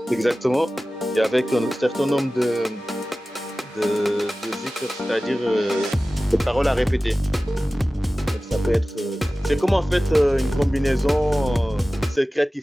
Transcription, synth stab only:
0.07 0.21 G3 medium
0.07 0.21 A#3 medium
0.07 0.21 D4 medium
0.07 0.21 A#4 medium
1.01 1.15 G3 medium
1.01 1.15 A#3 medium
1.01 1.15 D4 medium
1.01 1.15 A#4 loud
1.95 2.07 G3 medium
1.95 2.07 A#3 medium
1.95 2.07 D4 medium
1.95 2.07 A#4 medium
2.09 2.18 G3 medium
2.09 2.18 A#3 medium
2.09 2.18 D4 medium
2.09 2.18 A#4 loud
2.89 3.02 G3 medium
2.89 3.02 A#3 medium
2.89 3.02 D4 medium
2.89 3.02 A#4 medium
3.82 3.96 G3 medium
3.82 3.96 A#3 medium
3.82 3.96 D4 medium
3.82 3.96 A#4 medium
4.06 4.20 G3 medium
4.06 4.20 A#3 medium
4.06 4.20 D4 medium
4.06 4.20 A#4 loud
4.53 4.67 G3 medium
4.53 4.67 A#3 medium
4.53 4.67 D4 medium
4.53 4.67 A#4 loud
4.99 5.13 G3 medium
4.99 5.13 A#3 medium
4.99 5.13 D4 medium
4.99 5.13 A#4 loud
5.23 5.37 G3 loud
5.23 5.37 A#3 medium
5.23 5.37 D4 medium
5.23 5.37 A#4 loud
5.46 5.60 G3 loud
5.46 5.60 A#3 medium
5.46 5.60 D4 medium
5.46 5.60 A#4 loud
5.70 5.84 G3 loud
5.70 5.84 A#3 medium
5.70 5.84 D4 medium
5.70 5.84 A#4 loud

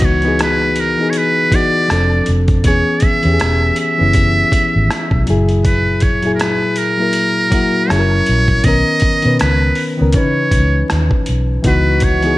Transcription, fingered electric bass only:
0.00 0.95 C#2 medium
1.91 2.20 F1 medium
2.28 2.65 F1 medium
2.65 2.82 E1 medium
3.03 muted fingered electric bass stroke soft
3.25 3.37 E2 medium
3.42 3.70 E1 medium
4.01 4.42 F#1 medium
4.53 muted fingered electric bass stroke soft
4.76 4.87 G#1 medium
5.12 5.24 B1 medium
5.29 6.63 F#1 loud
7.91 8.20 F#1 medium
8.29 8.58 A#1 medium
8.65 8.82 B1 medium
9.03 muted fingered electric bass stroke soft
9.25 9.37 B2 medium
9.41 9.70 C#2 medium
10.01 10.17 C#2 medium
10.15 10.54 C#3 medium
10.53 10.82 C#2 medium
10.92 11.08 D#2 medium
11.29 11.58 B1 medium
11.65 12.38 C#2 medium

